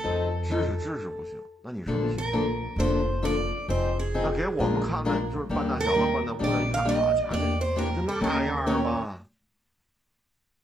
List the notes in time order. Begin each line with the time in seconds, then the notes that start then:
Already playing: A4
0.04 F2 F3 C4 D#4 A4
0.50 F3 C4 D#4 A4
1.86 A#1 D3 F3 A#3 D4 A4
2.18 A#4
2.33 D3 F3 A#3 D4 A4
2.76 F1 D3 F3 A#3 D4 A4 C5
3.23 D3 F3 A#3 D4 A4 D5
3.68 F1 F3 C4 D#4 G#4 C5
3.99 G#4
4.14 F3 C4 D#4 G#4
4.59 A#1 F3 G#3 D4 F4 A#4
5.05 F3 G#3 D4 F4 A#4
5.49 D#2 D#3 G3 A#3 D4 G4
5.81 A#4
5.95 D#3 G3 A#3 D4 G4
6.39 A#1 D#3 G3 A#3 D4 G4
6.44 D5
6.74 F5
6.85 D#3 G3 A#3 D4 G4 D#5
7.30 E2 E3 A#3 D4 G4 D5
7.61 C5
7.76 E3 A#3 D4 G4 A#4
8.09 A4
8.21 D#2 D#3 A#3 C#4 G4 A#4
8.66 D#3 A#3 C#4 G4 A#4 C#5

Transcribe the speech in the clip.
知识知识不行，那你什么行呢？那给我们看的就是半大小子、半大姑娘，一看，好家伙，这不就那样吗？